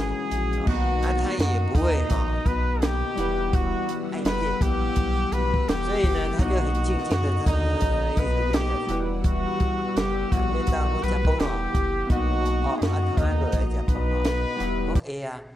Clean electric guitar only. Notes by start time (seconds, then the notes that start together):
Already playing: E3 G#3 C#4 F#4
0.31 E3 G#3 C#4 F#4
0.68 B2 A#3 D#4 F#4
1.24 A#3 D#4 F#4
1.75 A#3 D#4 F#4
2.46 B2 D#4 F#4
2.81 B2 A#3 D#4
3.17 E3 G3 B3
4.09 G3 B3 F#4
4.60 E3 G3 B3
5.31 E3 G3 B3 F#4
5.68 E3 G3 B3
6.39 B2 A#3 D#4 F#4
6.97 A#3 D#4 F#4
7.48 A#3 D#4 F#4
8.17 B2 D#4 F#4
8.53 B2 A#3 D#4
8.89 E3 G3 B3 F#4
9.83 G3 B3
10.32 E3 G3 B3 F#4
11.02 E3 G3 B3 F#4
11.38 E3 G3 B3
12.09 B2 A#3 D#4 F#4
12.66 A#3 D#4 F#4
13.19 A#3 D#4 F#4
13.88 B2 D#4 F#4
14.24 B2 D#4 F#4
14.59 E3 G3 B3